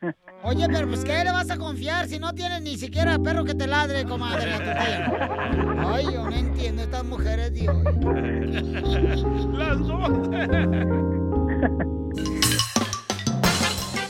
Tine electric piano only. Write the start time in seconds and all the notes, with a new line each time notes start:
0.45 F2 G#3
0.50 C4 D#4
0.56 G4
2.95 F2 G#3
3.00 C4 D#4
3.05 G4
4.67 F5
5.09 C5 D#5
5.29 G#4 C5
5.45 A#3 C#4
5.52 F4 G4
5.63 G#4
7.96 A#3 C#4
8.03 F4 G4
8.83 A#3 G4
9.24 C#4 G#4
10.08 C#4 A#4
10.49 G#3 D#4 G4 C5
10.83 C5
10.90 C#4 A#4
11.32 C4 G#4
12.16 F3 G#3 D#4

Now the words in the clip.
Oye, pero pues ¿qué le vas a confiar si no tienes ni siquiera perro que te ladre, comadre, a tu tía? Ay, yo no entiendo estas mujeres de hoy. Las dos.